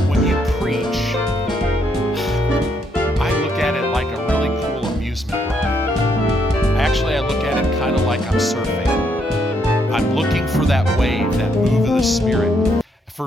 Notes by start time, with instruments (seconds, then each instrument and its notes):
Already playing: upright bass F#2, steel-string acoustic guitar D3 F#3 C4 D#4
0.15 grand piano G2 A#3 C4 D4 F4 A4, kick, crash
0.27 upright bass D2, saxophone section F3 A#3 D4 A4, trumpet section F4 A#4 C5 A5
0.48 saxophone section F3 D4 A4 A#4, kick, ride
0.60 upright bass A#1, grand piano A#3 C4 F4 A4, hi-hat pedal
0.71 snare
0.80 saxophone section A#3 F4 A4 D5, muted upright bass stroke, snare, ride
0.94 upright bass A1, ride
1.14 saxophone section A#3 F4 A4 C5, trumpet section F4 A#4 C5 D5
1.26 upright bass G1, hi-hat pedal, ride
1.46 saxophone section G#3 D#4 F4 A#4, muted upright bass stroke, snare
1.60 upright bass F1, trumpet section D#4 G#4 C5 F5, ride
1.81 saxophone section F3 C4 D#4 G#4
1.94 upright bass G#1, grand piano G#3 C4 D#4 G4, hi-hat pedal, ride
2.15 saxophone section G#3 D4 F#4 A#4, ride
2.27 upright bass A#1, ride
2.48 grand piano G#3 C#4 D4 E4, trumpet section D4 G#4 A#4 D5
2.62 upright bass C#2, hi-hat pedal, ride
2.82 muted upright bass stroke, ride
2.94 upright bass D#2, saxophone section G3 D4 F4 A4, trumpet section D4 G4 A4 F5, ride
3.07 upright bass D2
3.16 upright bass A#1, saxophone section G3 D4 F4 A#4, kick, ride
3.28 upright bass G2, trumpet section D4 G4 A4 D5, hi-hat pedal
3.49 saxophone section A#3 F4 G4 D5, ride
3.61 upright bass F2, saxophone section A#3 F4 G4 D5, ride
3.82 saxophone section A#3 F4 G4 C5
3.94 upright bass D#2, hi-hat pedal, ride
4.16 saxophone section C4 F4 A4 D5, ride
4.28 upright bass D2, grand piano F3 A3 C4 E4, trumpet section D4 F4 C5 E5, ride
4.62 upright bass C2, trumpet section D4 F4 C5 E5, hi-hat pedal, ride
4.82 grand piano F3 A#3 B3 D#4, snare, ride
4.96 upright bass C#2
5.29 upright bass D#2, saxophone section D#4 G#4 B4 F5, hi-hat pedal, ride
5.50 saxophone section F4 B4 D#5 G#5, kick, ride
5.62 upright bass C2, steel-string acoustic guitar C3 A3 D4 E4, saxophone section E4 A4 D5 G5, ride
5.86 saxophone section D4 G4 A#4 F5
5.95 upright bass A1, steel-string acoustic guitar C3 A3 D4 E4, saxophone section D4 G4 A#4 F5, hi-hat pedal, ride
6.16 grand piano G3 A3 D4 E4, saxophone section D4 G4 A4 E5
6.28 upright bass F1, steel-string acoustic guitar C3 A3 D4, ride
6.33 steel-string acoustic guitar E4
6.50 saxophone section A3 E4 G4 D5, kick, ride
6.62 upright bass G1, steel-string acoustic guitar C3 A3 D4 E4, grand piano G3 A3 D4 G4, hi-hat pedal
6.84 saxophone section A3 E4 G4 C5, trumpet section E4 A4 C5 G5, kick, ride
6.96 upright bass A1, steel-string acoustic guitar A2 G3 C4, ride
7.00 steel-string acoustic guitar E4
7.20 saxophone section C4 G4 A4 D5
7.29 upright bass C2, steel-string acoustic guitar A2 G3 C4 E4, hi-hat pedal, ride
7.51 grand piano F#3 A3 C4 D#4, saxophone section A3 D#4 F#4 C5, trumpet section D#4 C5 D5 F#5, ride
7.63 upright bass D2, steel-string acoustic guitar D3 F#3 C4 D#4, ride
7.85 grand piano F#3 A3 C4 D#4
7.96 upright bass F#2, steel-string acoustic guitar D3 F#3 C4 D#4, hi-hat pedal, ride
8.09 snare
8.19 snare, ride
8.30 upright bass G2, steel-string acoustic guitar G2 F3 A#3, saxophone section F3 A#3 D4 A4, grand piano A3 A#3 C4 F4, ride
8.34 steel-string acoustic guitar C4
8.54 saxophone section F3 A3 D4 A#4
8.64 upright bass F2, steel-string acoustic guitar G2 F3 A#3 C4, saxophone section F3 A3 D4 A#4, hi-hat pedal, ride
8.85 grand piano G#3 B3 C4 D4, saxophone section B3 E4 G#4 C#5, trumpet section E4 C5 D5 G#5, muted upright bass stroke, kick, ride
8.97 upright bass E2, steel-string acoustic guitar E3 C4 D4
9.01 steel-string acoustic guitar G#4
9.18 saxophone section G#3 D4 E4 B4, muted upright bass stroke
9.30 upright bass G#2, steel-string acoustic guitar E3 C4 D4, hi-hat pedal, ride
9.34 steel-string acoustic guitar G#4
9.53 saxophone section G3 C4 D#4 A4
9.64 upright bass A2, steel-string acoustic guitar A2 G3 C4, trumpet section G4 C5 D#5 A5, ride
9.69 steel-string acoustic guitar D#4
9.87 saxophone section D#3 A3 C4 G4
9.98 upright bass G2, steel-string acoustic guitar A2 G3 C4 D#4, grand piano G3 A3 C4 D#4, hi-hat pedal, ride
10.20 saxophone section D3 A3 C4 F#4, snare, ride
10.31 upright bass D2, steel-string acoustic guitar D3 A3 C4 F#4, high tom
10.53 grand piano F#3 A3 C4 D4, high tom
10.64 upright bass F#2, steel-string acoustic guitar D3 A3 C4 F#4, floor tom, hi-hat pedal
10.85 trumpet section G3 F4 A#4 C5 G5, floor tom
10.97 upright bass D2, steel-string acoustic guitar G2 F3 A#3 C4, grand piano E3 A3 B3 C#4 G#4, kick, crash
11.19 grand piano F3 A#3 C4 D4 A4, trombone section A#3 F4 A4 C5
11.31 upright bass A1, steel-string acoustic guitar G2 F3 A#3 C4, hi-hat pedal, ride
11.53 trombone G#3, ride
11.65 upright bass A#1, steel-string acoustic guitar G2 F3 A#3 C4, ride
11.69 trombone A3
11.86 trombone C4, muted upright bass stroke
11.98 upright bass D2, steel-string acoustic guitar G2 F3 A#3 C4, trombone A#3, hi-hat pedal, ride
12.10 upright bass A#1
12.20 upright bass G1, trombone A3, ride
12.32 steel-string acoustic guitar F2 D#3 G#3 C4, upright bass F2, grand piano F3 G#3 C4 D#4 G4, trombone G#3, ride
12.55 trombone A3
12.65 upright bass D#2, steel-string acoustic guitar F2 D#3 G#3 C4, trombone section G#3 D#4 F4 C5, hi-hat pedal, ride
12.69 trombone A#3